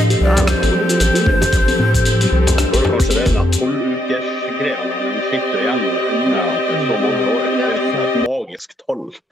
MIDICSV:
0, 0, Header, 1, 7, 480
1, 0, Start_track
1, 0, Tempo, 526316
1, 1393, Time_signature, 4, 2, 24, 8
1, 7534, End_track
2, 0, Start_track
2, 0, Title_t, "Ney"
2, 0, Program_c, 0, 77
2, 197, Note_on_c, 0, 74, 93
2, 440, Note_on_c, 0, 72, 95
2, 454, Note_off_c, 0, 74, 0
2, 2836, Note_off_c, 0, 72, 0
2, 7534, End_track
3, 0, Start_track
3, 0, Title_t, "String section"
3, 0, Program_c, 1, 48
3, 0, Note_on_c, 1, 53, 82
3, 0, Note_on_c, 1, 60, 76
3, 0, Note_on_c, 1, 67, 75
3, 0, Note_on_c, 1, 69, 89
3, 3274, Note_off_c, 1, 53, 0
3, 3274, Note_off_c, 1, 60, 0
3, 3274, Note_off_c, 1, 67, 0
3, 3274, Note_off_c, 1, 69, 0
3, 3307, Note_on_c, 1, 74, 65
3, 3307, Note_on_c, 1, 75, 76
3, 3308, Note_on_c, 1, 60, 72
3, 3308, Note_on_c, 1, 67, 64
3, 7534, Note_off_c, 1, 60, 0
3, 7534, Note_off_c, 1, 67, 0
3, 7534, Note_off_c, 1, 74, 0
3, 7534, Note_off_c, 1, 75, 0
3, 7534, End_track
4, 0, Start_track
4, 0, Title_t, "Steel tongue drum"
4, 0, Program_c, 2, 114
4, 90, Note_on_c, 2, 67, 78
4, 318, Note_off_c, 2, 67, 0
4, 333, Note_on_c, 2, 60, 73
4, 422, Note_off_c, 2, 60, 0
4, 432, Note_on_c, 2, 60, 70
4, 567, Note_off_c, 2, 60, 0
4, 1151, Note_on_c, 2, 62, 73
4, 1279, Note_off_c, 2, 62, 0
4, 1291, Note_on_c, 2, 67, 77
4, 1518, Note_off_c, 2, 67, 0
4, 1528, Note_on_c, 2, 60, 73
4, 1620, Note_off_c, 2, 60, 0
4, 1631, Note_on_c, 2, 60, 74
4, 1766, Note_off_c, 2, 60, 0
4, 2349, Note_on_c, 2, 62, 71
4, 2478, Note_off_c, 2, 62, 0
4, 2490, Note_on_c, 2, 67, 75
4, 2718, Note_off_c, 2, 67, 0
4, 2727, Note_on_c, 2, 60, 77
4, 2814, Note_off_c, 2, 60, 0
4, 2825, Note_on_c, 2, 60, 82
4, 2963, Note_off_c, 2, 60, 0
4, 7534, End_track
5, 0, Start_track
5, 0, Title_t, "Analog synth bass"
5, 0, Program_c, 3, 38
5, 0, Note_on_c, 3, 45, 85
5, 141, Note_off_c, 3, 45, 0
5, 188, Note_on_c, 3, 36, 84
5, 498, Note_off_c, 3, 36, 0
5, 572, Note_on_c, 3, 33, 96
5, 639, Note_off_c, 3, 33, 0
5, 913, Note_on_c, 3, 33, 83
5, 1008, Note_off_c, 3, 33, 0
5, 1393, Note_on_c, 3, 33, 101
5, 1568, Note_off_c, 3, 33, 0
5, 1633, Note_on_c, 3, 45, 83
5, 2061, Note_off_c, 3, 45, 0
5, 2112, Note_on_c, 3, 36, 81
5, 2420, Note_off_c, 3, 36, 0
5, 2493, Note_on_c, 3, 33, 83
5, 2560, Note_off_c, 3, 33, 0
5, 2733, Note_on_c, 3, 31, 81
5, 2800, Note_off_c, 3, 31, 0
5, 2973, Note_on_c, 3, 29, 97
5, 3040, Note_off_c, 3, 29, 0
5, 3072, Note_on_c, 3, 41, 98
5, 3248, Note_off_c, 3, 41, 0
5, 7534, End_track
6, 0, Start_track
6, 0, Title_t, "Frame drum"
6, 341, Note_on_c, 9, 64, 90
6, 432, Note_off_c, 9, 64, 0
6, 1291, Note_on_c, 9, 64, 88
6, 1383, Note_off_c, 9, 64, 0
6, 2252, Note_on_c, 9, 64, 78
6, 2343, Note_off_c, 9, 64, 0
6, 2595, Note_on_c, 9, 64, 84
6, 2686, Note_off_c, 9, 64, 0
6, 2968, Note_on_c, 9, 64, 85
6, 3059, Note_off_c, 9, 64, 0
6, 7534, End_track
7, 0, Start_track
7, 0, Title_t, "Drums"
7, 94, Note_on_c, 9, 46, 45
7, 98, Note_on_c, 9, 82, 31
7, 185, Note_off_c, 9, 46, 0
7, 189, Note_off_c, 9, 82, 0
7, 335, Note_on_c, 9, 46, 28
7, 339, Note_on_c, 9, 82, 58
7, 426, Note_off_c, 9, 46, 0
7, 430, Note_off_c, 9, 82, 0
7, 433, Note_on_c, 9, 37, 74
7, 433, Note_on_c, 9, 46, 64
7, 437, Note_on_c, 9, 82, 52
7, 524, Note_off_c, 9, 37, 0
7, 524, Note_off_c, 9, 46, 0
7, 528, Note_off_c, 9, 82, 0
7, 574, Note_on_c, 9, 46, 42
7, 578, Note_on_c, 9, 82, 30
7, 665, Note_off_c, 9, 46, 0
7, 669, Note_off_c, 9, 82, 0
7, 815, Note_on_c, 9, 46, 32
7, 819, Note_on_c, 9, 82, 63
7, 906, Note_off_c, 9, 46, 0
7, 910, Note_off_c, 9, 82, 0
7, 913, Note_on_c, 9, 46, 64
7, 917, Note_on_c, 9, 82, 52
7, 1005, Note_off_c, 9, 46, 0
7, 1009, Note_off_c, 9, 82, 0
7, 1052, Note_on_c, 9, 46, 45
7, 1056, Note_on_c, 9, 82, 34
7, 1144, Note_off_c, 9, 46, 0
7, 1148, Note_off_c, 9, 82, 0
7, 1153, Note_on_c, 9, 36, 103
7, 1244, Note_off_c, 9, 36, 0
7, 1294, Note_on_c, 9, 46, 30
7, 1298, Note_on_c, 9, 82, 60
7, 1385, Note_off_c, 9, 46, 0
7, 1389, Note_off_c, 9, 82, 0
7, 1392, Note_on_c, 9, 46, 72
7, 1393, Note_on_c, 9, 36, 99
7, 1396, Note_on_c, 9, 82, 53
7, 1483, Note_off_c, 9, 46, 0
7, 1484, Note_off_c, 9, 36, 0
7, 1487, Note_off_c, 9, 82, 0
7, 1534, Note_on_c, 9, 46, 45
7, 1538, Note_on_c, 9, 82, 31
7, 1625, Note_off_c, 9, 46, 0
7, 1629, Note_off_c, 9, 82, 0
7, 1773, Note_on_c, 9, 46, 32
7, 1774, Note_on_c, 9, 36, 60
7, 1777, Note_on_c, 9, 82, 64
7, 1865, Note_off_c, 9, 46, 0
7, 1866, Note_off_c, 9, 36, 0
7, 1869, Note_off_c, 9, 82, 0
7, 1874, Note_on_c, 9, 46, 65
7, 1878, Note_on_c, 9, 82, 50
7, 1965, Note_off_c, 9, 46, 0
7, 1969, Note_off_c, 9, 82, 0
7, 2015, Note_on_c, 9, 46, 48
7, 2019, Note_on_c, 9, 82, 33
7, 2106, Note_off_c, 9, 46, 0
7, 2110, Note_off_c, 9, 82, 0
7, 2255, Note_on_c, 9, 46, 30
7, 2259, Note_on_c, 9, 82, 61
7, 2346, Note_off_c, 9, 46, 0
7, 2350, Note_off_c, 9, 82, 0
7, 2355, Note_on_c, 9, 37, 73
7, 2355, Note_on_c, 9, 46, 67
7, 2359, Note_on_c, 9, 82, 53
7, 2446, Note_off_c, 9, 37, 0
7, 2446, Note_off_c, 9, 46, 0
7, 2450, Note_off_c, 9, 82, 0
7, 2495, Note_on_c, 9, 46, 48
7, 2499, Note_on_c, 9, 82, 33
7, 2586, Note_off_c, 9, 46, 0
7, 2590, Note_off_c, 9, 82, 0
7, 2734, Note_on_c, 9, 36, 99
7, 2734, Note_on_c, 9, 46, 32
7, 2738, Note_on_c, 9, 82, 62
7, 2825, Note_off_c, 9, 36, 0
7, 2825, Note_off_c, 9, 46, 0
7, 2829, Note_off_c, 9, 82, 0
7, 2832, Note_on_c, 9, 46, 66
7, 2836, Note_on_c, 9, 82, 51
7, 2923, Note_off_c, 9, 46, 0
7, 2927, Note_off_c, 9, 82, 0
7, 2974, Note_on_c, 9, 36, 101
7, 2974, Note_on_c, 9, 46, 45
7, 2978, Note_on_c, 9, 82, 33
7, 3065, Note_off_c, 9, 36, 0
7, 3065, Note_off_c, 9, 46, 0
7, 3069, Note_off_c, 9, 82, 0
7, 3215, Note_on_c, 9, 46, 31
7, 3219, Note_on_c, 9, 82, 63
7, 3306, Note_off_c, 9, 46, 0
7, 3310, Note_off_c, 9, 82, 0
7, 7534, End_track
0, 0, End_of_file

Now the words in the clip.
dæven, da må du begynne tidlig, liksom. Mm. Jeg føler kanskje det er den tolvukersgreia der, den sitter jo igjen ennå Ja. etter så Mm, mange ja. år. Det er et magisk tall.